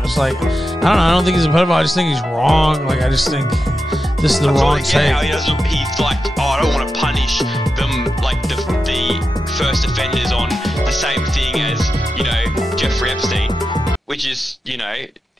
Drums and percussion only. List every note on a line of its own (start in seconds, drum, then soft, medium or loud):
0.04 high agogo medium
0.04 shaker medium
0.16 open hi-hat medium
0.16 shaker medium
0.30 cross-stick loud
0.30 shaker medium
0.42 kick loud
0.42 high agogo medium
0.42 shaker medium
0.57 shaker medium
0.67 shaker medium
0.82 cross-stick medium
0.82 high agogo medium
0.82 shaker medium
0.94 kick loud
0.94 low woodblock medium
0.94 shaker medium
1.08 shaker medium
1.19 cross-stick medium
1.19 shaker loud
1.34 shaker soft
2.49 kick loud
2.49 high agogo medium
2.49 shaker medium
2.64 shaker soft
2.74 shaker medium
2.89 high agogo medium
2.89 shaker medium
3.01 kick medium
3.01 low woodblock medium
3.01 shaker medium
3.15 shaker soft
3.26 cross-stick medium
3.26 shaker loud
3.41 mid tom medium
3.41 shaker soft
3.52 kick loud
3.52 high agogo medium
3.52 shaker medium
3.66 mid tom medium
3.66 shaker medium
3.78 high agogo medium
3.78 shaker loud
3.92 cross-stick medium
3.92 shaker medium
4.04 kick loud
4.04 low woodblock medium
4.04 shaker medium
4.18 high agogo medium
4.18 shaker medium
4.30 open hi-hat medium
4.30 shaker medium
4.44 cross-stick loud
4.44 shaker medium
4.56 kick loud
4.56 high agogo medium
4.56 shaker medium
4.70 shaker medium
4.81 shaker medium
4.96 cross-stick medium
4.96 high agogo medium
4.96 shaker medium
5.07 kick loud
5.07 low woodblock medium
5.07 shaker medium
5.22 shaker medium
5.33 cross-stick medium
5.33 shaker loud
5.48 mid tom medium
5.48 shaker soft
5.59 kick loud
5.59 high agogo medium
5.59 shaker medium
5.73 mid tom medium
5.73 shaker medium
5.85 high agogo medium
5.85 shaker loud
5.99 cross-stick medium
5.99 snare medium
5.99 shaker medium
6.11 kick loud
6.11 snare medium
6.11 low woodblock medium
6.11 shaker medium
6.25 cross-stick loud
6.25 high agogo medium
6.25 shaker medium
6.37 open hi-hat medium
6.37 shaker medium
6.51 shaker medium
6.63 kick loud
6.63 high agogo medium
6.63 shaker medium
6.77 shaker medium
6.88 shaker medium
7.03 high agogo medium
7.03 shaker medium
7.14 kick medium
7.14 low woodblock medium
7.14 shaker medium
7.29 shaker medium
7.40 cross-stick medium
7.40 shaker loud
7.54 mid tom medium
7.54 shaker soft
7.66 kick loud
7.66 high agogo medium
7.66 shaker medium
7.79 mid tom medium
7.79 shaker medium
7.92 high agogo medium
7.92 shaker loud
8.06 cross-stick medium
8.06 shaker medium
8.18 kick loud
8.18 low woodblock medium
8.18 shaker medium
8.32 high agogo medium
8.32 shaker medium
8.43 open hi-hat medium
8.43 shaker medium
8.58 cross-stick loud
8.58 shaker medium
8.69 kick loud
8.69 high agogo medium
8.69 shaker medium
8.84 shaker medium
8.95 shaker medium
9.10 cross-stick medium
9.10 high agogo medium
9.10 shaker medium
9.21 kick loud
9.21 low woodblock medium
9.21 shaker medium
9.36 shaker medium
9.47 shaker loud
9.62 shaker soft
9.73 kick loud
9.73 high agogo medium
9.73 shaker medium
9.87 mid tom medium
9.87 shaker medium
9.99 high agogo medium
9.99 shaker loud
10.13 cross-stick medium
10.13 snare medium
10.13 shaker medium
10.25 kick loud
10.25 snare medium
10.25 low woodblock medium
10.25 shaker medium
10.38 high agogo medium
10.38 shaker medium
10.50 snare loud
10.50 open hi-hat medium
10.50 shaker medium
10.65 snare loud
10.65 shaker medium
10.76 kick loud
10.76 high agogo medium
10.76 shaker medium
10.91 shaker medium
11.02 shaker medium
11.17 high agogo medium
11.17 shaker medium
11.28 kick loud
11.28 low woodblock medium
11.28 shaker medium
11.43 shaker medium
11.54 cross-stick medium
11.54 shaker loud
11.68 mid tom medium
11.68 shaker soft
11.80 kick loud
11.80 high agogo medium
11.80 shaker medium
11.93 mid tom medium
11.93 shaker medium
12.06 high agogo medium
12.06 shaker loud
12.20 cross-stick medium
12.20 shaker medium
12.31 kick loud
12.31 low woodblock medium
12.31 shaker medium
12.45 high agogo medium
12.45 shaker medium
12.57 open hi-hat medium
12.57 shaker medium
12.72 cross-stick loud
12.72 shaker medium
12.83 kick loud
12.83 high agogo medium
12.83 shaker medium
12.98 shaker soft
13.09 shaker medium
13.23 cross-stick medium
13.23 high agogo medium
13.23 shaker medium
13.35 kick loud
13.35 low woodblock medium
13.35 shaker medium
13.50 shaker soft
13.60 cross-stick medium
13.60 shaker loud
13.75 mid tom medium
13.75 shaker soft
13.87 kick loud
13.87 high agogo medium
13.87 shaker medium